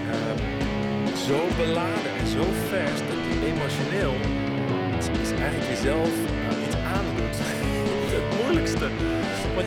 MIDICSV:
0, 0, Header, 1, 3, 480
1, 0, Start_track
1, 0, Key_signature, 3, "major"
1, 0, Tempo, 452489
1, 1618, Time_signature, 4, 2, 24, 8
1, 10244, End_track
2, 0, Start_track
2, 0, Title_t, "Overdriven electric guitar"
2, 0, Program_c, 0, 29
2, 0, Note_on_c, 0, 50, 93
2, 0, Note_on_c, 0, 57, 95
2, 0, Note_on_c, 0, 62, 98
2, 409, Note_off_c, 0, 50, 0
2, 413, Note_off_c, 0, 57, 0
2, 417, Note_on_c, 0, 49, 78
2, 418, Note_off_c, 0, 62, 0
2, 430, Note_on_c, 0, 56, 91
2, 436, Note_on_c, 0, 61, 97
2, 649, Note_off_c, 0, 49, 0
2, 656, Note_off_c, 0, 56, 0
2, 659, Note_off_c, 0, 61, 0
2, 663, Note_on_c, 0, 49, 98
2, 678, Note_on_c, 0, 56, 109
2, 685, Note_on_c, 0, 61, 97
2, 1126, Note_off_c, 0, 49, 0
2, 1130, Note_on_c, 0, 54, 106
2, 1131, Note_off_c, 0, 61, 0
2, 1140, Note_off_c, 0, 56, 0
2, 1144, Note_on_c, 0, 61, 113
2, 1159, Note_on_c, 0, 66, 108
2, 1365, Note_off_c, 0, 54, 0
2, 1369, Note_on_c, 0, 52, 98
2, 1373, Note_off_c, 0, 61, 0
2, 1381, Note_off_c, 0, 66, 0
2, 1389, Note_on_c, 0, 59, 102
2, 1393, Note_on_c, 0, 64, 97
2, 1593, Note_off_c, 0, 52, 0
2, 1598, Note_on_c, 0, 45, 97
2, 1605, Note_off_c, 0, 59, 0
2, 1609, Note_on_c, 0, 52, 104
2, 1618, Note_off_c, 0, 64, 0
2, 1623, Note_on_c, 0, 57, 111
2, 1839, Note_off_c, 0, 52, 0
2, 1840, Note_off_c, 0, 45, 0
2, 1852, Note_on_c, 0, 52, 100
2, 1853, Note_off_c, 0, 57, 0
2, 1867, Note_on_c, 0, 59, 111
2, 1878, Note_on_c, 0, 64, 108
2, 2086, Note_off_c, 0, 59, 0
2, 2088, Note_off_c, 0, 52, 0
2, 2090, Note_on_c, 0, 55, 90
2, 2100, Note_off_c, 0, 64, 0
2, 2104, Note_on_c, 0, 62, 107
2, 2108, Note_on_c, 0, 67, 111
2, 2327, Note_off_c, 0, 55, 0
2, 2334, Note_off_c, 0, 62, 0
2, 2335, Note_on_c, 0, 45, 88
2, 2336, Note_off_c, 0, 67, 0
2, 2345, Note_on_c, 0, 52, 86
2, 2357, Note_on_c, 0, 57, 101
2, 2809, Note_off_c, 0, 45, 0
2, 2813, Note_on_c, 0, 50, 102
2, 2814, Note_off_c, 0, 52, 0
2, 2817, Note_off_c, 0, 57, 0
2, 2829, Note_on_c, 0, 57, 101
2, 2834, Note_on_c, 0, 62, 102
2, 3288, Note_off_c, 0, 50, 0
2, 3296, Note_off_c, 0, 57, 0
2, 3296, Note_on_c, 0, 52, 98
2, 3299, Note_off_c, 0, 62, 0
2, 3308, Note_on_c, 0, 59, 98
2, 3314, Note_on_c, 0, 64, 119
2, 3763, Note_off_c, 0, 52, 0
2, 3768, Note_on_c, 0, 50, 103
2, 3775, Note_off_c, 0, 59, 0
2, 3778, Note_off_c, 0, 64, 0
2, 3782, Note_on_c, 0, 57, 89
2, 3783, Note_on_c, 0, 62, 93
2, 4243, Note_off_c, 0, 50, 0
2, 4247, Note_on_c, 0, 49, 86
2, 4252, Note_off_c, 0, 57, 0
2, 4253, Note_off_c, 0, 62, 0
2, 4259, Note_on_c, 0, 56, 103
2, 4263, Note_on_c, 0, 61, 99
2, 4478, Note_off_c, 0, 49, 0
2, 4490, Note_off_c, 0, 56, 0
2, 4491, Note_on_c, 0, 49, 87
2, 4492, Note_off_c, 0, 61, 0
2, 4506, Note_on_c, 0, 56, 97
2, 4518, Note_on_c, 0, 61, 101
2, 4955, Note_off_c, 0, 49, 0
2, 4959, Note_on_c, 0, 54, 100
2, 4964, Note_off_c, 0, 61, 0
2, 4972, Note_off_c, 0, 56, 0
2, 4977, Note_on_c, 0, 61, 109
2, 4985, Note_on_c, 0, 66, 122
2, 5192, Note_off_c, 0, 54, 0
2, 5196, Note_on_c, 0, 52, 93
2, 5199, Note_off_c, 0, 61, 0
2, 5203, Note_on_c, 0, 59, 100
2, 5213, Note_off_c, 0, 66, 0
2, 5223, Note_on_c, 0, 64, 103
2, 5430, Note_off_c, 0, 52, 0
2, 5434, Note_on_c, 0, 45, 94
2, 5442, Note_off_c, 0, 59, 0
2, 5451, Note_on_c, 0, 52, 92
2, 5452, Note_off_c, 0, 64, 0
2, 5460, Note_on_c, 0, 57, 100
2, 5671, Note_off_c, 0, 52, 0
2, 5677, Note_off_c, 0, 45, 0
2, 5683, Note_on_c, 0, 52, 88
2, 5690, Note_off_c, 0, 57, 0
2, 5693, Note_on_c, 0, 59, 99
2, 5701, Note_on_c, 0, 64, 114
2, 5904, Note_off_c, 0, 59, 0
2, 5909, Note_on_c, 0, 55, 99
2, 5912, Note_off_c, 0, 64, 0
2, 5916, Note_on_c, 0, 62, 104
2, 5921, Note_off_c, 0, 52, 0
2, 5933, Note_on_c, 0, 67, 98
2, 6148, Note_on_c, 0, 45, 82
2, 6154, Note_off_c, 0, 55, 0
2, 6158, Note_off_c, 0, 62, 0
2, 6160, Note_on_c, 0, 52, 92
2, 6166, Note_off_c, 0, 67, 0
2, 6171, Note_on_c, 0, 57, 98
2, 6619, Note_off_c, 0, 45, 0
2, 6619, Note_off_c, 0, 57, 0
2, 6623, Note_on_c, 0, 50, 104
2, 6627, Note_off_c, 0, 52, 0
2, 6632, Note_on_c, 0, 57, 95
2, 6641, Note_on_c, 0, 62, 115
2, 7111, Note_off_c, 0, 50, 0
2, 7115, Note_off_c, 0, 57, 0
2, 7119, Note_off_c, 0, 62, 0
2, 7119, Note_on_c, 0, 52, 97
2, 7119, Note_on_c, 0, 59, 101
2, 7137, Note_on_c, 0, 64, 106
2, 7589, Note_off_c, 0, 52, 0
2, 7593, Note_on_c, 0, 50, 99
2, 7595, Note_off_c, 0, 59, 0
2, 7599, Note_on_c, 0, 57, 92
2, 7607, Note_off_c, 0, 64, 0
2, 7612, Note_on_c, 0, 62, 118
2, 8076, Note_off_c, 0, 50, 0
2, 8078, Note_off_c, 0, 57, 0
2, 8080, Note_on_c, 0, 49, 90
2, 8085, Note_off_c, 0, 62, 0
2, 8091, Note_on_c, 0, 56, 97
2, 8100, Note_on_c, 0, 61, 100
2, 8549, Note_off_c, 0, 49, 0
2, 8553, Note_on_c, 0, 50, 99
2, 8565, Note_off_c, 0, 56, 0
2, 8569, Note_off_c, 0, 61, 0
2, 8569, Note_on_c, 0, 57, 96
2, 8579, Note_on_c, 0, 62, 102
2, 9035, Note_off_c, 0, 50, 0
2, 9044, Note_off_c, 0, 57, 0
2, 9048, Note_on_c, 0, 45, 92
2, 9049, Note_off_c, 0, 62, 0
2, 9064, Note_on_c, 0, 52, 96
2, 9078, Note_on_c, 0, 57, 104
2, 9267, Note_off_c, 0, 45, 0
2, 9279, Note_off_c, 0, 52, 0
2, 9279, Note_on_c, 0, 45, 101
2, 9291, Note_off_c, 0, 57, 0
2, 9291, Note_on_c, 0, 52, 110
2, 9304, Note_on_c, 0, 57, 102
2, 9511, Note_off_c, 0, 52, 0
2, 9519, Note_off_c, 0, 45, 0
2, 9524, Note_on_c, 0, 52, 100
2, 9531, Note_off_c, 0, 57, 0
2, 9541, Note_on_c, 0, 59, 101
2, 9546, Note_on_c, 0, 64, 100
2, 9761, Note_off_c, 0, 52, 0
2, 9764, Note_off_c, 0, 59, 0
2, 9768, Note_on_c, 0, 55, 89
2, 9772, Note_off_c, 0, 64, 0
2, 9779, Note_on_c, 0, 62, 103
2, 9789, Note_on_c, 0, 67, 101
2, 10003, Note_off_c, 0, 55, 0
2, 10009, Note_off_c, 0, 62, 0
2, 10014, Note_off_c, 0, 67, 0
2, 10014, Note_on_c, 0, 45, 88
2, 10027, Note_on_c, 0, 52, 97
2, 10031, Note_on_c, 0, 57, 97
2, 10244, Note_off_c, 0, 45, 0
2, 10244, Note_off_c, 0, 52, 0
2, 10244, Note_off_c, 0, 57, 0
2, 10244, End_track
3, 0, Start_track
3, 0, Title_t, "Drums"
3, 140, Note_on_c, 9, 38, 115
3, 142, Note_on_c, 9, 51, 101
3, 246, Note_off_c, 9, 38, 0
3, 248, Note_off_c, 9, 51, 0
3, 399, Note_on_c, 9, 51, 80
3, 409, Note_on_c, 9, 36, 92
3, 505, Note_off_c, 9, 51, 0
3, 515, Note_off_c, 9, 36, 0
3, 644, Note_on_c, 9, 38, 116
3, 646, Note_on_c, 9, 51, 97
3, 652, Note_on_c, 9, 36, 115
3, 750, Note_off_c, 9, 38, 0
3, 752, Note_off_c, 9, 51, 0
3, 758, Note_off_c, 9, 36, 0
3, 878, Note_on_c, 9, 51, 72
3, 984, Note_off_c, 9, 51, 0
3, 1128, Note_on_c, 9, 38, 122
3, 1131, Note_on_c, 9, 51, 102
3, 1235, Note_off_c, 9, 38, 0
3, 1237, Note_off_c, 9, 51, 0
3, 1366, Note_on_c, 9, 51, 95
3, 1472, Note_off_c, 9, 51, 0
3, 1592, Note_on_c, 9, 38, 114
3, 1594, Note_on_c, 9, 51, 106
3, 1611, Note_on_c, 9, 36, 116
3, 1698, Note_off_c, 9, 38, 0
3, 1700, Note_off_c, 9, 51, 0
3, 1717, Note_off_c, 9, 36, 0
3, 1852, Note_on_c, 9, 51, 88
3, 1958, Note_off_c, 9, 51, 0
3, 2082, Note_on_c, 9, 38, 114
3, 2084, Note_on_c, 9, 51, 109
3, 2188, Note_off_c, 9, 38, 0
3, 2190, Note_off_c, 9, 51, 0
3, 2324, Note_on_c, 9, 51, 79
3, 2333, Note_on_c, 9, 36, 97
3, 2431, Note_off_c, 9, 51, 0
3, 2439, Note_off_c, 9, 36, 0
3, 2573, Note_on_c, 9, 38, 110
3, 2574, Note_on_c, 9, 36, 115
3, 2576, Note_on_c, 9, 51, 107
3, 2679, Note_off_c, 9, 38, 0
3, 2680, Note_off_c, 9, 36, 0
3, 2682, Note_off_c, 9, 51, 0
3, 2820, Note_on_c, 9, 51, 83
3, 2926, Note_off_c, 9, 51, 0
3, 3044, Note_on_c, 9, 38, 127
3, 3046, Note_on_c, 9, 51, 114
3, 3150, Note_off_c, 9, 38, 0
3, 3152, Note_off_c, 9, 51, 0
3, 3297, Note_on_c, 9, 51, 96
3, 3403, Note_off_c, 9, 51, 0
3, 3516, Note_on_c, 9, 38, 127
3, 3518, Note_on_c, 9, 51, 115
3, 3536, Note_on_c, 9, 36, 111
3, 3622, Note_off_c, 9, 38, 0
3, 3624, Note_off_c, 9, 51, 0
3, 3642, Note_off_c, 9, 36, 0
3, 3776, Note_on_c, 9, 51, 83
3, 3882, Note_off_c, 9, 51, 0
3, 4021, Note_on_c, 9, 38, 107
3, 4023, Note_on_c, 9, 51, 107
3, 4127, Note_off_c, 9, 38, 0
3, 4129, Note_off_c, 9, 51, 0
3, 4245, Note_on_c, 9, 51, 74
3, 4258, Note_on_c, 9, 36, 92
3, 4351, Note_off_c, 9, 51, 0
3, 4365, Note_off_c, 9, 36, 0
3, 4487, Note_on_c, 9, 38, 64
3, 4498, Note_on_c, 9, 36, 114
3, 4593, Note_off_c, 9, 38, 0
3, 4604, Note_off_c, 9, 36, 0
3, 4743, Note_on_c, 9, 48, 83
3, 4849, Note_off_c, 9, 48, 0
3, 4855, Note_on_c, 9, 48, 80
3, 4961, Note_off_c, 9, 48, 0
3, 4974, Note_on_c, 9, 47, 110
3, 5080, Note_off_c, 9, 47, 0
3, 5228, Note_on_c, 9, 43, 122
3, 5334, Note_off_c, 9, 43, 0
3, 5345, Note_on_c, 9, 43, 88
3, 5451, Note_off_c, 9, 43, 0
3, 5457, Note_on_c, 9, 38, 113
3, 5460, Note_on_c, 9, 49, 116
3, 5465, Note_on_c, 9, 36, 121
3, 5563, Note_off_c, 9, 38, 0
3, 5566, Note_off_c, 9, 49, 0
3, 5571, Note_off_c, 9, 36, 0
3, 5701, Note_on_c, 9, 51, 88
3, 5705, Note_on_c, 9, 36, 107
3, 5807, Note_off_c, 9, 51, 0
3, 5811, Note_off_c, 9, 36, 0
3, 5955, Note_on_c, 9, 38, 112
3, 5958, Note_on_c, 9, 51, 103
3, 6062, Note_off_c, 9, 38, 0
3, 6064, Note_off_c, 9, 51, 0
3, 6182, Note_on_c, 9, 51, 84
3, 6184, Note_on_c, 9, 36, 113
3, 6289, Note_off_c, 9, 51, 0
3, 6291, Note_off_c, 9, 36, 0
3, 6415, Note_on_c, 9, 38, 117
3, 6417, Note_on_c, 9, 51, 107
3, 6521, Note_off_c, 9, 38, 0
3, 6523, Note_off_c, 9, 51, 0
3, 6666, Note_on_c, 9, 36, 104
3, 6674, Note_on_c, 9, 51, 83
3, 6772, Note_off_c, 9, 36, 0
3, 6780, Note_off_c, 9, 51, 0
3, 6907, Note_on_c, 9, 38, 124
3, 6909, Note_on_c, 9, 51, 127
3, 7013, Note_off_c, 9, 38, 0
3, 7015, Note_off_c, 9, 51, 0
3, 7133, Note_on_c, 9, 51, 97
3, 7140, Note_on_c, 9, 36, 127
3, 7239, Note_off_c, 9, 51, 0
3, 7246, Note_off_c, 9, 36, 0
3, 7371, Note_on_c, 9, 38, 121
3, 7373, Note_on_c, 9, 51, 110
3, 7380, Note_on_c, 9, 36, 118
3, 7477, Note_off_c, 9, 38, 0
3, 7479, Note_off_c, 9, 51, 0
3, 7486, Note_off_c, 9, 36, 0
3, 7620, Note_on_c, 9, 51, 81
3, 7621, Note_on_c, 9, 36, 114
3, 7726, Note_off_c, 9, 51, 0
3, 7727, Note_off_c, 9, 36, 0
3, 7855, Note_on_c, 9, 38, 107
3, 7857, Note_on_c, 9, 51, 101
3, 7961, Note_off_c, 9, 38, 0
3, 7963, Note_off_c, 9, 51, 0
3, 8098, Note_on_c, 9, 36, 121
3, 8099, Note_on_c, 9, 51, 81
3, 8204, Note_off_c, 9, 36, 0
3, 8205, Note_off_c, 9, 51, 0
3, 8338, Note_on_c, 9, 38, 121
3, 8340, Note_on_c, 9, 51, 106
3, 8444, Note_off_c, 9, 38, 0
3, 8446, Note_off_c, 9, 51, 0
3, 8581, Note_on_c, 9, 36, 106
3, 8587, Note_on_c, 9, 51, 71
3, 8688, Note_off_c, 9, 36, 0
3, 8693, Note_off_c, 9, 51, 0
3, 8822, Note_on_c, 9, 38, 127
3, 8824, Note_on_c, 9, 51, 117
3, 8928, Note_off_c, 9, 38, 0
3, 8930, Note_off_c, 9, 51, 0
3, 9060, Note_on_c, 9, 36, 127
3, 9075, Note_on_c, 9, 51, 95
3, 9166, Note_off_c, 9, 36, 0
3, 9181, Note_off_c, 9, 51, 0
3, 9298, Note_on_c, 9, 38, 118
3, 9300, Note_on_c, 9, 36, 114
3, 9300, Note_on_c, 9, 51, 103
3, 9404, Note_off_c, 9, 38, 0
3, 9406, Note_off_c, 9, 36, 0
3, 9406, Note_off_c, 9, 51, 0
3, 9541, Note_on_c, 9, 36, 116
3, 9551, Note_on_c, 9, 51, 87
3, 9647, Note_off_c, 9, 36, 0
3, 9657, Note_off_c, 9, 51, 0
3, 9791, Note_on_c, 9, 38, 112
3, 9793, Note_on_c, 9, 51, 110
3, 9897, Note_off_c, 9, 38, 0
3, 9899, Note_off_c, 9, 51, 0
3, 10020, Note_on_c, 9, 36, 117
3, 10027, Note_on_c, 9, 51, 82
3, 10126, Note_off_c, 9, 36, 0
3, 10133, Note_off_c, 9, 51, 0
3, 10244, End_track
0, 0, End_of_file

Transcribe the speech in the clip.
ehm, zo beladen en zo vers... dat je emotioneel... is- eigenlijk jezelf eh, iets aandoet. het, moeilijkste. Want